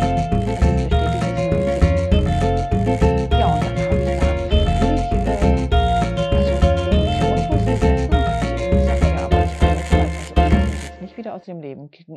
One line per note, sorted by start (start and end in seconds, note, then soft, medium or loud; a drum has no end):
0.00 0.20 F1 loud
0.00 0.17 C4 medium
0.00 0.17 F4 medium
0.00 0.42 A4 medium
0.00 0.18 A4 medium
0.00 0.42 F5 medium
0.00 bombo rim medium
0.00 high conga medium
0.00 short guiro medium
0.17 high conga medium
0.17 short guiro medium
0.32 0.56 A1 medium
0.32 cowbell medium
0.32 high conga soft
0.32 low conga medium
0.32 long guiro medium
0.46 0.52 C4 medium
0.46 0.52 F4 medium
0.46 0.52 A4 medium
0.62 0.86 C2 medium
0.62 0.83 C4 medium
0.62 0.83 F4 medium
0.62 0.83 A4 medium
0.62 bombo low medium
0.62 bombo rim medium
0.62 high conga medium
0.62 low conga medium
0.62 short guiro medium
0.77 short guiro medium
0.91 1.40 A#1 medium
0.91 1.20 A#4 medium
0.91 1.20 F5 loud
0.91 bombo low medium
0.91 cowbell loud
0.91 high conga soft
0.91 long guiro medium
1.06 bombo rim medium
1.06 high conga medium
1.21 1.37 C#4 medium
1.21 1.37 F4 medium
1.21 1.38 A#4 medium
1.21 bombo rim medium
1.21 high conga medium
1.21 short guiro medium
1.37 1.79 F4 medium
1.37 1.79 C#5 medium
1.37 high conga medium
1.37 short guiro medium
1.52 1.76 C#2 medium
1.52 cowbell medium
1.52 high conga soft
1.52 low conga medium
1.52 long guiro medium
1.66 1.72 C#4 medium
1.66 1.72 F4 medium
1.66 1.72 A#4 medium
1.81 2.06 F2 medium
1.81 2.03 C#4 medium
1.81 2.03 F4 medium
1.81 2.10 F4 medium
1.81 2.03 A#4 medium
1.81 2.10 C#5 medium
1.81 bombo low medium
1.81 bombo rim medium
1.81 high conga medium
1.81 short guiro medium
1.97 short guiro medium
2.11 2.60 F1 loud
2.11 2.17 A4 medium
2.11 2.19 D#5 medium
2.11 bombo low medium
2.11 cowbell loud
2.11 high conga soft
2.11 low conga medium
2.11 long guiro medium
2.26 2.83 A4 medium
2.26 2.83 F5 medium
2.26 bombo rim medium
2.26 high conga medium
2.41 2.57 C4 medium
2.41 2.58 F4 medium
2.41 2.58 A4 medium
2.41 bombo rim medium
2.41 high conga medium
2.41 short guiro medium
2.57 short guiro medium
2.71 2.96 A1 medium
2.71 cowbell medium
2.71 high conga soft
2.71 low conga medium
2.71 long guiro medium
2.86 2.92 C4 medium
2.86 2.92 F4 medium
2.86 2.92 A4 medium
3.01 3.26 C2 medium
3.01 3.22 C4 medium
3.01 3.23 F4 medium
3.01 3.23 A4 loud
3.01 bombo low medium
3.01 bombo rim medium
3.01 high conga medium
3.01 low conga medium
3.01 short guiro medium
3.17 short guiro medium
3.31 3.80 A#1 medium
3.31 3.60 A#4 medium
3.31 3.59 F5 loud
3.31 bombo low medium
3.31 cowbell loud
3.31 high conga soft
3.31 long guiro medium
3.47 high conga medium
3.61 3.77 C#4 medium
3.61 3.77 F4 medium
3.61 3.78 A#4 medium
3.61 bombo rim medium
3.61 high conga loud
3.61 short guiro medium
3.75 4.18 F4 medium
3.75 4.18 C#5 loud
3.75 high conga medium
3.75 short guiro medium
3.91 4.16 C#2 medium
3.91 cowbell medium
3.91 high conga soft
3.91 low conga medium
3.91 long guiro medium
4.06 4.12 C#4 medium
4.06 4.12 F4 medium
4.06 4.12 A#4 medium
4.20 4.46 F#1 medium
4.20 4.43 C#4 medium
4.20 4.49 F4 medium
4.20 4.43 F4 medium
4.20 4.43 A#4 medium
4.20 4.49 C#5 medium
4.20 bombo low medium
4.20 bombo rim medium
4.20 high conga medium
4.20 short guiro medium
4.37 short guiro medium
4.50 5.00 F1 medium
4.50 4.65 A4 medium
4.50 4.65 D#5 medium
4.50 bombo low medium
4.50 cowbell loud
4.50 long guiro medium
4.65 5.23 A4 medium
4.65 5.22 F5 medium
4.65 bombo rim medium
4.65 high conga medium
4.81 4.97 C4 medium
4.81 4.97 F4 medium
4.81 4.98 A4 medium
4.81 bombo rim medium
4.81 high conga medium
4.81 short guiro medium
4.97 short guiro medium
5.11 5.36 A1 medium
5.11 cowbell medium
5.11 high conga soft
5.11 low conga medium
5.11 long guiro medium
5.26 5.32 C4 medium
5.26 5.32 F4 medium
5.26 5.32 A4 medium
5.41 5.66 C2 medium
5.41 5.62 C4 medium
5.41 5.63 F4 medium
5.41 5.63 A4 medium
5.41 bombo low medium
5.41 bombo rim medium
5.41 high conga medium
5.41 low conga medium
5.41 short guiro medium
5.57 short guiro medium
5.71 6.20 A#1 medium
5.71 6.00 A#4 medium
5.71 6.00 F5 loud
5.71 bombo low medium
5.71 cowbell loud
5.71 high conga soft
5.71 long guiro medium
6.01 6.17 C#4 medium
6.01 6.17 F4 medium
6.01 6.18 A#4 medium
6.01 bombo rim medium
6.01 high conga medium
6.01 short guiro medium
6.17 6.59 F4 medium
6.17 6.59 C#5 medium
6.17 high conga medium
6.17 short guiro medium
6.32 6.56 C#2 medium
6.32 cowbell medium
6.32 high conga soft
6.32 low conga medium
6.32 long guiro medium
6.46 6.52 C#4 medium
6.46 6.52 F4 medium
6.46 6.52 A#4 medium
6.62 6.86 F2 medium
6.62 6.83 C#4 medium
6.62 6.76 F4 medium
6.62 6.83 F4 medium
6.62 6.83 A#4 medium
6.62 6.76 C#5 medium
6.62 bombo low medium
6.62 bombo rim medium
6.62 high conga medium
6.62 short guiro medium
6.77 6.92 F4 medium
6.77 6.93 C#5 medium
6.77 short guiro medium
6.91 7.40 F1 medium
6.91 7.06 A4 medium
6.91 7.08 D#5 medium
6.91 bombo low medium
6.91 cowbell loud
6.91 high conga soft
6.91 low conga medium
6.91 long guiro medium
7.07 7.67 A4 medium
7.07 7.67 F5 medium
7.21 7.37 C4 medium
7.21 7.37 F4 medium
7.21 7.38 A4 medium
7.21 bombo rim medium
7.21 high conga medium
7.21 short guiro medium
7.37 high conga medium
7.37 short guiro medium
7.52 7.76 A1 medium
7.52 cowbell medium
7.52 high conga soft
7.52 low conga medium
7.52 long guiro medium
7.66 7.72 C4 medium
7.66 7.72 F4 medium
7.66 7.72 A4 medium
7.82 8.06 C2 medium
7.82 8.03 C4 medium
7.82 8.03 F4 medium
7.82 8.03 A4 loud
7.82 bombo low medium
7.82 bombo rim medium
7.82 high conga medium
7.82 low conga medium
7.82 short guiro medium
7.97 short guiro medium
8.12 8.60 A#1 medium
8.12 8.40 A#4 medium
8.12 8.40 F5 loud
8.12 bombo low medium
8.12 cowbell loud
8.12 long guiro medium
8.27 bombo rim medium
8.27 high conga medium
8.41 8.57 C#4 medium
8.41 8.58 F4 medium
8.41 8.58 A#4 medium
8.41 bombo rim medium
8.41 high conga loud
8.41 short guiro medium
8.57 8.99 F4 medium
8.57 8.99 C#5 medium
8.57 short guiro medium
8.72 8.96 C#2 medium
8.72 cowbell medium
8.72 high conga soft
8.72 low conga medium
8.72 long guiro medium
8.87 8.92 C#4 medium
8.87 8.92 F4 medium
8.87 8.92 A#4 medium
9.01 9.26 F2 medium
9.01 9.22 C#4 medium
9.01 9.22 F4 medium
9.01 9.30 F4 medium
9.01 9.23 A#4 medium
9.01 9.08 D#5 medium
9.01 bombo low medium
9.01 bombo rim medium
9.01 high conga medium
9.01 short guiro medium
9.07 9.30 C#5 medium
9.17 short guiro medium
9.31 9.43 F2 loud
9.31 9.41 D#4 medium
9.31 9.41 F4 loud
9.31 9.41 F4 medium
9.31 9.41 A4 medium
9.31 9.41 A4 loud
9.31 9.41 C5 medium
9.31 9.41 F5 medium
9.31 bombo low loud
9.31 high conga medium
9.31 high timbale loud
9.31 long guiro medium
9.61 9.73 F2 loud
9.61 9.71 D#4 medium
9.61 9.71 F4 medium
9.61 9.72 F4 medium
9.61 9.71 A4 loud
9.61 9.72 A4 medium
9.61 9.72 C5 medium
9.61 9.72 F5 medium
9.61 bombo low loud
9.61 high conga loud
9.61 high timbale loud
9.61 long guiro loud
9.92 10.03 F2 medium
9.92 10.01 D#4 medium
9.92 10.01 F4 loud
9.92 10.01 F4 medium
9.92 10.01 A4 medium
9.92 10.01 A4 loud
9.92 10.01 C5 medium
9.92 10.02 F5 medium
9.92 bombo low loud
9.92 high conga loud
9.92 high timbale medium
9.92 long guiro medium
10.36 10.48 F2 medium
10.36 10.46 D#4 medium
10.36 10.46 F4 medium
10.36 10.46 A4 loud
10.36 10.46 A4 medium
10.36 10.46 C5 loud
10.36 10.47 F5 loud
10.36 bombo low loud
10.36 high conga medium
10.36 high timbale medium
10.36 long guiro medium
10.51 10.66 A#1 medium
10.51 10.65 C#4 medium
10.51 10.65 F4 medium
10.51 10.66 A#4 medium
10.51 10.66 C#5 medium
10.51 bombo low loud
10.51 low conga loud
10.51 low timbale loud
10.51 long guiro loud